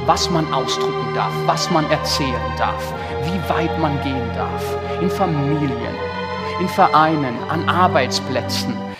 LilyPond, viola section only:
\new Staff \with { instrumentName = "Viola section" } { \time 6/8 \key c \minor \tempo 4. = 41 g'4. d''8 c''4 | bes'4. aes'4. | b'8 a'4 g'8. d'16 b8 | }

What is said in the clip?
was man ausdrücken darf, was man erzählen darf, wie weit man gehen darf. In Familien, in Vereinen, an Arbeitsplätzen,